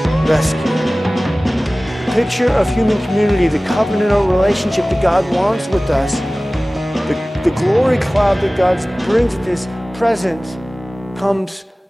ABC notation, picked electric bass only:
X:1
M:4/4
L:1/16
Q:1/4=147
K:B
V:1 name="Picked electric bass" clef=bass
D,,2 D,2 D,,2 D,2 F,,2 F,2 F,,2 =C,,2 | B,,,2 B,,2 B,,,2 B,, z B,,,2 B,,2 B,,,2 =G,,,2 | F,,,2 F,,2 F,,,2 F,, z F,,,2 F,,2 F,,,2 B,,,2 | C,,2 C,2 C,,2 C, z C,,2 C,2 C,,2 C,,2 |
D,,2 D,2 D,,2 D, z D,,2 D,2 D,,2 C,,2 | B,,,16- | B,,,16 |]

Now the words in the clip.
rescue. The picture of human community, the covenantal relationship that God wants with us, the, the glory cloud that God brings with his presence comes,